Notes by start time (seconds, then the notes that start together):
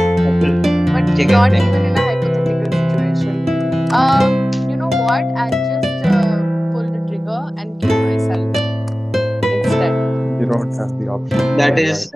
Already playing: F2 A4
0.17 F3
0.41 F4
0.64 D4 D5
0.87 D3
1.07 F3
1.28 G2 C5
1.50 F3
1.60 B4
1.73 F3 D4
1.96 C3 B4
2.22 E3
2.46 E4
2.72 E3 C5
2.98 C4
3.21 E3
3.47 E4
3.72 E3
3.98 C4
4.12 C3 G3
4.17 E4 C5
4.92 F5
5.52 E5
5.83 D5
6.04 E3 G3
6.10 E4 C5
7.82 A2 C4
7.88 E4 A4
8.54 D5
9.14 C5
9.43 B4
9.64 C3 A3
9.70 E4 A4
11.31 C3 A3
11.36 E4 C5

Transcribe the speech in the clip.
और फिर But क्या not कहते हैं? even in a hypothetical situation. Um, you know what? I'll just uh, pull the trigger and kill myself instead. you don't have the option that So, is yeah.